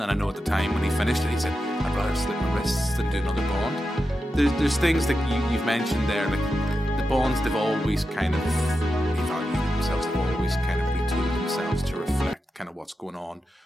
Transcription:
0.10 fm bass G#1, string section D#3 G#3 B3 F#4, synth arpeggio sound G#4
0.23 synth arpeggio sound D#5
0.35 synth arpeggio sound G#4
0.47 fm bass D#2, synth arpeggio sound F#5
0.59 analog polysynth B3 D#4 F#4 G#4, synth arpeggio sound B5
0.71 fm bass D#2, synth arpeggio sound G#4
0.83 synth arpeggio sound F#5
0.95 synth arpeggio sound G#6
1.07 analog polysynth B3 D#4 F#4 G#4, synth arpeggio sound G#4
1.19 synth arpeggio sound D#5
1.31 synth arpeggio sound G#4
1.43 analog polysynth B3 D#4 F#4 G#4, synth arpeggio sound F#5
1.55 synth arpeggio sound B5
1.68 synth arpeggio sound G#4
1.80 fm bass G#1, string section E3 G#4, analog polysynth G#3 B3 E4 G#4
1.92 synth arpeggio sound G#6
2.04 synth arpeggio sound G#4
2.16 synth arpeggio sound B4
2.28 synth arpeggio sound G#4
2.40 fm bass B1, synth arpeggio sound E5
2.52 synth arpeggio sound B5
2.64 fm bass B1, synth arpeggio sound G#4
2.77 synth arpeggio sound E5
2.89 synth arpeggio sound G#6
3.01 synth arpeggio sound G#4
3.13 synth arpeggio sound B4
3.25 synth arpeggio sound G#4
3.37 analog polysynth G#3 B3 E4 G#4, synth arpeggio sound E5
3.49 synth arpeggio sound B5
3.61 synth arpeggio sound G#4
3.85 synth arpeggio sound G#6
3.98 fm bass F#1, string section C#3 G#3 A#3 F#4, synth arpeggio sound G#4
4.10 synth arpeggio sound C#5
4.22 synth arpeggio sound G#4
4.34 fm bass C#2, synth arpeggio sound F#5
4.46 analog polysynth A#3 C#4 F#4 G#4, synth arpeggio sound A#5
4.58 fm bass C#2, synth arpeggio sound G#4
4.70 synth arpeggio sound F#5
4.82 synth arpeggio sound G#6
4.94 analog polysynth A#3 C#4 F#4 G#4, synth arpeggio sound G#4
5.06 synth arpeggio sound C#5
5.18 synth arpeggio sound G#4
5.30 analog polysynth A#3 C#4 F#4 G#4, synth arpeggio sound F#5
5.43 synth arpeggio sound A#5
5.55 synth arpeggio sound G#4
5.79 analog polysynth A#3 C#4 F#4 A#4, synth arpeggio sound G#6
5.91 fm bass C#2, string section D#3 C#4 G#4, analog polysynth G#3 C#4 D#4 G#4, synth arpeggio sound G#4
6.03 synth arpeggio sound C#5
6.15 synth arpeggio sound G#4
6.27 fm bass G#1, synth arpeggio sound D#5
6.39 synth arpeggio sound C#6
6.51 fm bass G#1, synth arpeggio sound G#4
6.63 synth arpeggio sound D#5
6.76 synth arpeggio sound G#6
6.88 synth arpeggio sound G#4
7.00 synth arpeggio sound C#5
7.12 synth arpeggio sound G#4
7.24 analog polysynth G#3 C#4 D#4 G#4, synth arpeggio sound D#5
7.36 synth arpeggio sound C#6
7.48 synth arpeggio sound G#4
7.72 synth arpeggio sound G#6
7.84 fm bass G#1, string section G#3 B3 F#4, synth arpeggio sound G#4
7.96 synth arpeggio sound D#5
8.09 synth arpeggio sound G#4
8.20 fm bass D#2, synth arpeggio sound F#5
8.33 analog polysynth G#3 B3 D#4 F#4, synth arpeggio sound B5
8.45 fm bass D#2, synth arpeggio sound G#4
8.57 synth arpeggio sound F#5
8.69 synth arpeggio sound G#6
8.81 analog polysynth G#3 B3 D#4 F#4, synth arpeggio sound G#4
8.93 synth arpeggio sound D#5
9.05 synth arpeggio sound G#4
9.18 analog polysynth G#3 B3 D#4 F#4, synth arpeggio sound F#5
9.30 synth arpeggio sound B5
9.42 synth arpeggio sound G#4
9.54 fm bass G#1, string section E3 G#4, analog polysynth G#3 B3 E4 G#4
9.66 synth arpeggio sound G#6
9.78 synth arpeggio sound G#4
9.91 synth arpeggio sound B4
10.03 synth arpeggio sound G#4
10.14 fm bass B1, synth arpeggio sound E5
10.27 synth arpeggio sound B5
10.39 fm bass B1, synth arpeggio sound G#4
10.51 synth arpeggio sound E5
10.63 synth arpeggio sound G#6
10.75 synth arpeggio sound G#4
10.87 synth arpeggio sound B4
10.99 synth arpeggio sound G#4
11.11 analog polysynth G#3 B3 E4 G#4, synth arpeggio sound E5
11.23 synth arpeggio sound B5
11.35 synth arpeggio sound G#4
11.59 synth arpeggio sound G#6
11.72 fm bass F#1, string section C#3 G#3 A#3 F#4, synth arpeggio sound G#4
11.84 synth arpeggio sound C#5
11.96 synth arpeggio sound G#4
12.08 fm bass C#2, synth arpeggio sound F#5
12.20 analog polysynth A#3 C#4 F#4 G#4, synth arpeggio sound A#5

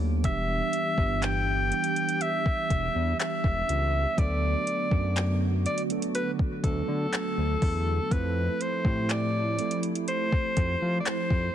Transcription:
Already playing: analog synth bass D#2, analog synth pad D3 B3 F#4, tine electric piano F#3 A3 B3 D4 E4 A4
0.23 analog synth bass E1, tine electric piano E3 G3 B3 D4 G4, analog synth pad E3 D4 G4, alto saxophone E5, kick, closed hi-hat
0.73 closed hi-hat
0.96 analog synth bass G1, tine electric piano E3 G3 B3 D4 G4, kick
1.22 alto saxophone G5, clap, closed hi-hat
1.70 tine electric piano E3 G3 B3 D4 G4, closed hi-hat
1.84 closed hi-hat
1.96 closed hi-hat
2.09 closed hi-hat
2.21 alto saxophone E5, closed hi-hat
2.46 kick
2.70 analog synth bass E1, kick, closed hi-hat
2.95 analog synth bass E2
3.20 alto saxophone E5, clap, closed hi-hat
3.44 analog synth bass E1, kick
3.69 analog synth bass C#2, closed hi-hat
4.16 analog synth bass D2, analog synth pad D3 B3 F#4, tine electric piano F#3 A3 B3 D4 A4, alto saxophone D5, kick, closed hi-hat
4.67 closed hi-hat
4.90 analog synth bass F#2, tine electric piano F#3 A3 B3 D4 F#4, kick
5.16 clap, closed hi-hat
5.66 alto saxophone D5, closed hi-hat
5.78 closed hi-hat
5.89 tine electric piano F#3 A3 B3 D4 A4, closed hi-hat
6.02 closed hi-hat
6.15 alto saxophone B4, closed hi-hat
6.39 kick
6.62 analog synth bass D2, tine electric piano F#3 A3 B3 D4 A4, alto saxophone A4, kick, closed hi-hat
6.88 analog synth bass D3
7.13 clap, closed hi-hat
7.38 analog synth bass D2
7.62 analog synth bass E2, kick, open hi-hat
8.10 analog synth bass F2, tine electric piano F3 A3 C4 E4 A4, analog synth pad F3 A3 E4, alto saxophone B4, kick, closed hi-hat
8.61 alto saxophone C5, closed hi-hat
8.84 analog synth bass A2, tine electric piano F3 A3 C4 E4 G4, kick
9.09 alto saxophone D5, clap, closed hi-hat
9.58 tine electric piano F3 A3 C4 E4 A4, closed hi-hat
9.71 closed hi-hat
9.83 closed hi-hat
9.95 closed hi-hat
10.08 alto saxophone C5, closed hi-hat
10.32 kick
10.57 analog synth bass F2, kick, closed hi-hat
10.82 analog synth bass F3
11.00 alto saxophone D5
11.06 alto saxophone C5, clap, closed hi-hat
11.30 analog synth bass F2, kick

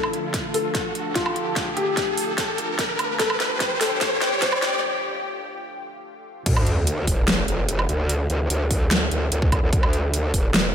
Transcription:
Already playing: analog synth pad D3 F3 A3 F4 A4, felt piano A4, riser
0.03 low woodblock
0.13 closed hi-hat
0.34 kick, snare, closed hi-hat
0.54 felt piano A4, open hi-hat
0.75 kick, snare, closed hi-hat
0.95 closed hi-hat
1.15 felt piano F4, kick, snare, closed hi-hat
1.26 low woodblock
1.36 closed hi-hat
1.56 kick, snare, closed hi-hat
1.77 felt piano G4, closed hi-hat
1.97 kick, snare, closed hi-hat
2.17 open hi-hat
2.38 kick, snare, closed hi-hat
2.58 closed hi-hat
2.79 kick, snare, closed hi-hat
2.99 closed hi-hat, low woodblock
3.19 analog synth pad G4, felt piano A4, kick, snare, closed hi-hat
3.30 low woodblock
3.40 snare, closed hi-hat
3.60 kick, snare, closed hi-hat
3.81 felt piano A4, snare, open hi-hat
4.01 kick, snare, closed hi-hat
4.22 snare, closed hi-hat
4.42 felt piano C5, kick, snare, closed hi-hat
4.52 low woodblock
4.62 snare, closed hi-hat
6.46 wobble bass D2, kick, closed hi-hat, crash, sub drop
6.56 low woodblock
6.67 closed hi-hat
6.87 closed hi-hat
7.07 wobble bass E1, kick, open hi-hat
7.28 snare, closed hi-hat
7.48 wobble bass F1, closed hi-hat
7.69 closed hi-hat
7.79 low woodblock
7.89 wobble bass D2, closed hi-hat
8.09 closed hi-hat
8.30 wobble bass D2, closed hi-hat
8.50 wobble bass D2, closed hi-hat
8.71 kick, open hi-hat
8.91 snare, closed hi-hat
9.11 wobble bass D2, closed hi-hat
9.32 wobble bass D2, closed hi-hat
9.42 kick
9.52 wobble bass D2, kick, closed hi-hat, low woodblock
9.63 wobble bass D2
9.73 wobble bass D2, kick, closed hi-hat
9.83 low woodblock
9.93 closed hi-hat
10.14 closed hi-hat
10.34 wobble bass E1, kick, open hi-hat
10.54 snare, closed hi-hat

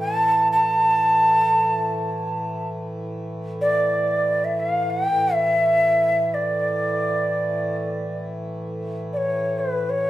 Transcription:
Already playing: harmonium A2 E3
0.00 bansuri A5
0.52 bansuri A5
3.61 bansuri D5
4.44 bansuri E5
4.60 bansuri F5
4.90 bansuri F#5
5.05 harmonium A2 E3, bansuri G5
5.34 bansuri E5
6.34 bansuri D5
9.13 bansuri C#5 D5
9.59 bansuri B4
9.90 bansuri C#5

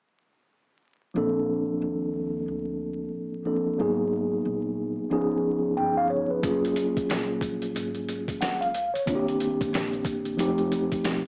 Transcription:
1.14 upright bass A#1, tine electric piano F3 A#3 C4 D4 A4
1.82 upright bass D#2
2.48 upright bass D2
3.13 upright bass A1
3.45 tine electric piano F3 A#3 C4 D4 A4
3.67 muted upright bass stroke
3.78 upright bass G#1, tine electric piano F#3 A#3 B3 D#4 G#4
4.45 upright bass A#1
4.99 muted upright bass stroke
5.10 upright bass C#2, tine electric piano F3 B3 C#4 D#4 G#4
5.77 upright bass G1, tine electric piano G5
5.97 tine electric piano F5
6.10 tine electric piano C#5
6.30 tine electric piano B4, muted upright bass stroke
6.42 upright bass F#1, tine electric piano F#3 A#3 C#4 F4 G#4, kick, closed hi-hat
6.65 closed hi-hat
6.76 closed hi-hat
6.97 kick, closed hi-hat
7.09 upright bass A#1, snare, closed hi-hat
7.41 kick, closed hi-hat
7.62 closed hi-hat
7.75 upright bass G#1, closed hi-hat
7.95 closed hi-hat
8.09 closed hi-hat
8.28 kick, closed hi-hat
8.41 upright bass C#2, tine electric piano F#5, snare, closed hi-hat
8.61 tine electric piano F5, closed hi-hat
8.75 closed hi-hat
8.94 tine electric piano C#5, muted upright bass stroke, closed hi-hat
9.06 upright bass C2, tine electric piano D#3 A#3 C4 D4 F4, kick, closed hi-hat
9.15 tine electric piano G4
9.28 closed hi-hat
9.40 closed hi-hat
9.61 kick, closed hi-hat
9.73 upright bass A#1, snare, closed hi-hat
9.93 closed hi-hat
10.05 kick, closed hi-hat
10.25 closed hi-hat
10.37 upright bass F1, tine electric piano F3 A3 C4 D#4 G4, closed hi-hat
10.58 closed hi-hat
10.72 closed hi-hat
10.92 kick, closed hi-hat
11.04 upright bass B1, snare, closed hi-hat

